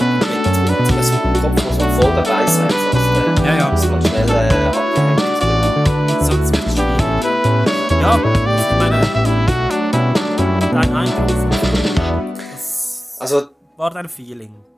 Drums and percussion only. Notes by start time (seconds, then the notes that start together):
0.21 snare, closed hi-hat
0.44 closed hi-hat
0.66 closed hi-hat
0.89 kick, snare, closed hi-hat
1.12 closed hi-hat
1.35 closed hi-hat
1.57 snare, closed hi-hat
1.79 closed hi-hat
2.02 kick, closed hi-hat
2.24 closed hi-hat
2.47 closed hi-hat
2.69 snare, closed hi-hat
2.92 closed hi-hat
3.14 closed hi-hat
3.36 kick, closed hi-hat
3.60 closed hi-hat
3.82 closed hi-hat
4.05 snare, closed hi-hat
4.27 closed hi-hat
4.50 kick, closed hi-hat
4.73 closed hi-hat
4.95 closed hi-hat
5.18 snare, closed hi-hat
5.40 closed hi-hat
5.63 closed hi-hat
5.85 kick, closed hi-hat
6.08 closed hi-hat
6.31 closed hi-hat
6.53 snare, closed hi-hat
6.76 closed hi-hat
6.99 kick, closed hi-hat
7.21 closed hi-hat
7.44 closed hi-hat
7.66 snare, closed hi-hat
7.89 closed hi-hat
8.12 closed hi-hat
8.35 kick, closed hi-hat
8.57 closed hi-hat
8.80 closed hi-hat
9.02 snare, closed hi-hat
9.25 closed hi-hat
9.48 kick, closed hi-hat
9.70 closed hi-hat
9.93 closed hi-hat
10.15 snare, closed hi-hat
10.38 closed hi-hat
10.61 closed hi-hat
10.83 kick, closed hi-hat
11.06 snare, closed hi-hat
11.28 closed hi-hat
11.51 snare
11.62 snare
11.73 snare
11.85 snare
11.97 kick, crash